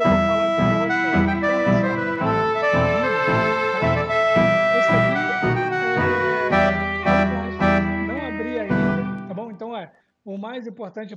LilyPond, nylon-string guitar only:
\new Staff \with { instrumentName = "Nylon-string guitar" } { \clef bass \time 4/4 \key e \minor \tempo 4 = 111 <b, e g b e'>8 r8 <b, e g b e'>8 r8 <b, e g b e'>8 r8 <b, e g b e'>8 r8 | <e a c' e'>8 r8 <e a c' e'>8 r8 <e a c' e'>8 r8 <e a c' e'>8 r8 | <b, e g b e'>8 r8 <b, e g b e'>8 r8 <b, dis a b fis'>8 r8 <b, dis a b fis'>8 r8 | <e g b>8 r8 <e g b>8 r8 <e g b>8 r4. |
<e, b, d g b e'>8 r2. r8 | }